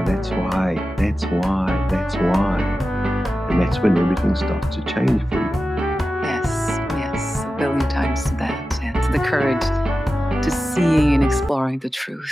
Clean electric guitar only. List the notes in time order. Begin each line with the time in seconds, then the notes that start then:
0.31 A3 C#4 E4 A4
0.77 A3 C#4 E4 A4
1.22 A3 D4 F#4 A4
1.68 A3 D4 F#4 A4
2.13 A3 D4 F#4 A4
2.59 A3 D4 F#4 A4
3.05 G3 B3 D4 G4
3.50 G3 B3 D4 G4
3.96 G3 B3 D4 G4
4.41 G3 B3 D4 G4
4.86 A3 D4 F#4 A4
5.32 A3 D4 F#4 A4
5.77 A3 D4 F#4 A4
6.23 A3 D4 F#4 A4
6.68 A3 C#4 E4 A4
7.13 A3 C#4 E4 A4
7.59 A3 C#4 E4 A4
8.03 A3 C#4 E4 A4
8.49 A3 D4 F#4 A4
8.95 A3 D4 F#4 A4
9.40 A3 D4 F#4 A4
9.85 A3 D4 F#4 A4
10.31 G3 B3 D4 G4
10.76 G3 B3 D4 G4
11.22 G3 B3 D4 G4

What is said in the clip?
that's why, that's why, that's why. And that's when everything starts to change for you. Yes, yes, a billion times to that. Yeah, to the courage to seeing and exploring the truth.